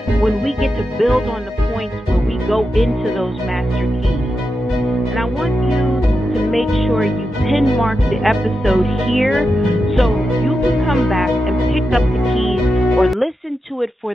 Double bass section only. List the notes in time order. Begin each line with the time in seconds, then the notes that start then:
0.07 G#1
0.41 G#1
0.75 G#1
1.08 G#1
1.75 G#1
2.06 B1
2.74 B1
3.39 B1
4.05 B1
4.70 B1
5.37 B1
6.03 G#1
6.69 G#1
7.33 G#1
7.99 G#1
8.65 G#1
9.33 G#1
9.98 B1
10.62 B1
11.27 B1
11.92 B1
12.57 B1